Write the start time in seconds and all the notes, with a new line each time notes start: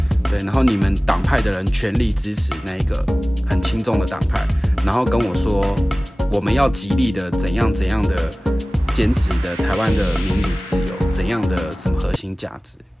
0.11 A#1, kick, shaker
0.25 cross-stick, shaker
0.40 shaker
0.53 A#1, shaker
0.68 cross-stick, shaker
0.82 F#1, kick, shaker
0.96 shaker
1.10 cross-stick, shaker
1.24 F#1, kick, shaker
1.38 cross-stick, shaker
1.53 shaker
1.66 F1, shaker
1.81 shaker
1.95 F#1, kick, shaker
2.09 shaker
2.23 shaker
2.37 kick, shaker
2.51 cross-stick, shaker
2.66 shaker
2.80 F#1, kick, shaker
2.94 shaker
3.08 A#1 G#3 C#4 A#4, kick, shaker
3.23 shaker
3.36 shaker
3.50 G#3 C#4 A#4, kick, shaker
3.65 cross-stick, shaker
3.79 shaker
3.93 A#1 G#3 C#4 A#4, shaker
4.07 shaker
4.21 G#1, kick, shaker
4.36 cross-stick, shaker
4.50 kick, shaker
4.64 A#1, kick, shaker
4.78 cross-stick, shaker
4.92 shaker
5.06 A#1 G#3 C#4 A#4, shaker
5.20 cross-stick, shaker
5.34 F#1 F#3 C#4 A#4, kick, shaker
5.49 shaker
5.63 cross-stick, shaker
5.77 F#1 F#3 C#4 A#4, kick, shaker
5.91 cross-stick, shaker
6.05 shaker
6.19 F1 F#3 C#4 A#4, shaker
6.33 shaker
6.47 F#1 F#3 C#4 A#4, kick, shaker
6.62 shaker
6.76 shaker
6.90 F#3 C#4 A#4, kick, shaker
7.04 shaker
7.19 shaker
7.32 F#1 F#3 C#4 A#4, shaker
7.47 shaker
7.61 A#1 G#3 C#4 A#4, kick, noise sweep, shaker
7.75 shaker
7.89 shaker
8.03 G#3 C#4 A#4, kick, shaker
8.17 cross-stick, shaker
8.32 shaker
8.46 A#1 G#3 C#4 A#4, shaker
8.60 shaker
8.74 G#1, kick, shaker
8.88 cross-stick, shaker
9.02 kick, shaker
9.17 A#1, kick, shaker
9.31 cross-stick, shaker
9.45 shaker
9.59 A#1 G#3 C#4 A#4, shaker
9.73 cross-stick, shaker
9.87 F#1 F#3 C#4 A#4, kick, shaker
10.02 shaker
10.16 cross-stick, shaker
10.30 F#1 F#3 C#4 A#4, kick, shaker
10.44 cross-stick, shaker
10.58 shaker
10.72 F1 F#3 C#4 A#4, shaker
10.86 shaker
11.00 F#1 F#3 C#4 A#4, kick, shaker
11.15 shaker
11.29 shaker
11.43 F#3 C#4 A#4, kick, shaker
11.57 cross-stick, shaker
11.72 shaker
11.85 F#1 F#3 C#4 A#4, kick, shaker
12.00 shaker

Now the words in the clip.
对，然后你们党派的人全力支持那一个很轻重的党派，然后跟我说我们要极力的怎样怎样的坚持的台湾的民主自由，怎样的什么核心价值，